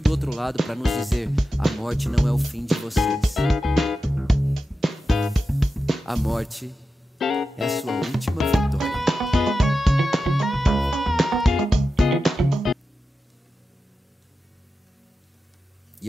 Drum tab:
HH |x-x-x-xxx-xxx-x-|x-x-x-xxx-x-x-x-|x-x-x-xxx-x-x-x-|----------------|
CP |----------------|----------------|----------------|----------------|
SD |----o-------o---|----o-------o---|----o-------o---|------------o---|
T1 |----------------|----------------|----------------|-------------o--|
T2 |----------------|----------------|----------------|--------------o-|
FT |----------------|----------------|----------------|---------------o|
BD |o-----o-o-o-----|o-----o-o-o-----|o-----o-o-o-----|----------------|

HH |x-x-x-xxx-x-x-x-|x-x-x-xxx-x-x-x-|
CP |----x-------x---|----x-------x---|
SD |----o-------o---|----o-------o---|
T1 |----------------|----------------|
T2 |----------------|----------------|
FT |----------------|----------------|
BD |o-----o-o-o-----|o-----o-o-o-----|